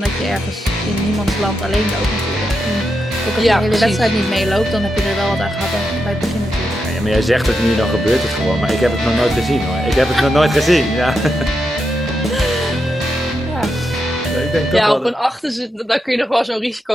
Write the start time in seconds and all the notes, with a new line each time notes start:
0.05 E1 E2 B2, kick, crash
0.21 E1 E2 B2
0.36 crash
0.66 A1 A2 E3, kick, crash
0.81 E1 E2 B2
0.96 E1 E2 B2, crash
1.13 snare
1.28 F#1 F#2 C#3, kick, snare, crash
1.43 E1 E2 B2
1.59 crash
1.73 G1 G2 D3 G3, kick
1.89 crash
2.04 E1 E2 B2 E3, kick
2.19 crash
2.34 G1 G2 D3
2.49 E1 E2 B2 E3 D5, kick, open hi-hat
2.81 E2 B2 C5
3.12 E1 E2 B2 E3, open hi-hat
3.22 B4
3.43 E1 E2 B2
3.73 E1 E2 B2 B4, snare, open hi-hat
4.05 E2 B2 E3
4.21 snare
4.35 E1 E2 B2 D5, open hi-hat
4.66 E1 E2 B2
4.97 E1 E2 B2 E3 E5, kick, open hi-hat
5.29 E2 B2
5.60 E1 E2 B2 E3, open hi-hat
5.81 D5
5.91 E1 E2 B2
6.22 E1 E2 B2, snare, open hi-hat
6.52 E2 B2 E3, kick
6.70 snare
6.82 E1 E2 B2, open hi-hat
7.12 E1 E2 B2, kick
7.44 D2 D3 A3 D4 C5, kick, open hi-hat
7.76 D3 A3 D5
8.07 D2 D3 A3 D4, open hi-hat
8.38 D2 D3 A3 E5
8.68 D2 D3 A3, snare, open hi-hat
8.99 D3 A3 D4
9.29 D2 D3 A3 F#5, open hi-hat
9.61 D2 D3 A3
9.92 D2 D3 A3 D4 G5, kick, open hi-hat
10.23 D3 A3
10.54 D2 D3 A3 D4 E5, open hi-hat
10.84 D2 D3 A3
11.16 D2 D3 A3 D5, snare, open hi-hat
11.47 D3 A3 D4, kick
11.77 D2 D3 A3 C5, open hi-hat
12.07 D2 D3 A3, high tom
12.24 snare
12.38 E1 E2 B2 E3 D5, kick, open hi-hat
12.69 E2 B2 C5
13.00 E1 E2 B2 E3, open hi-hat
13.32 E1 E2 B2
13.63 E1 E2 B2 B4, snare, open hi-hat
13.94 E2 B2 E3
14.24 E1 E2 B2 D5, open hi-hat
14.54 E1 E2 B2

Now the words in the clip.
dat je ergens in niemands land alleen loopt natuurlijk. En ook als je Ja, de hele precies. wedstrijd niet meeloopt, dan heb je er wel wat aan gehad aan- bij het begin natuurlijk. Ja, ja, maar jij zegt het nu, dan gebeurt het gewoon. Maar ik heb het nog nooit gezien hoor. Ik heb het nog nooit gezien. Ja, Ja, ik denk toch Ja, op een achter zit, dan kun je nog wel zo'n risico